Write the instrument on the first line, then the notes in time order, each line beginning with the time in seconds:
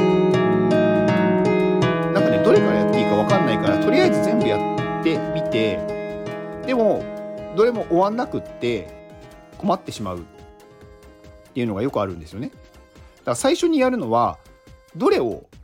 steel-string acoustic guitar
Already playing: E3 F#3 D#4 G#4
0.34 E3
0.71 D#4
1.08 F#3
1.45 G#4
1.82 E3
2.18 D#4
2.56 G#3
2.93 G#4
3.30 E3
3.67 D#4
4.04 G#3
4.41 G#4
4.78 E3
5.15 D#4
5.52 G#3
5.89 G#4
6.26 E3
6.63 D#4
7.00 G#3
7.38 G#4
7.75 E3
8.12 D#4
8.49 G#3
8.86 G#4
9.23 E3
9.60 D#4
9.97 G#3
10.34 G#4
10.71 E3
11.08 D#4
11.45 F#3
11.82 G#4
12.18 E3
12.56 D#4
12.93 F#3
13.30 G#4